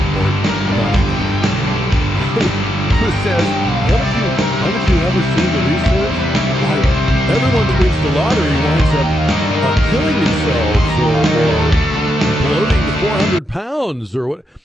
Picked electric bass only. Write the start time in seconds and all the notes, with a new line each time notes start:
Already playing: G1
0.20 G1
0.45 G1
0.69 G1
0.95 G1
1.19 G1
1.42 B1
1.92 G1
2.17 C2
2.41 G1
2.90 G1
3.14 G1
3.40 G2
3.64 B1
3.89 C2
4.14 C2
4.38 C2
4.63 C2
4.88 C2
5.12 C2
5.37 E2
5.86 C2
6.10 E2
6.34 C2
6.84 C2
7.09 C2
7.33 C3
7.57 C2
7.82 D#2
8.05 D#2
8.30 D#2
8.54 D#2
8.80 D#2
9.04 D#2
9.29 G2
9.77 D#2
10.01 G2
10.25 D#2
10.75 D#2
10.99 D#2
11.24 D#3
11.48 D#2
11.73 D2
11.98 D2
12.22 D2
12.46 D2
12.71 D2
12.95 D2
13.19 F#2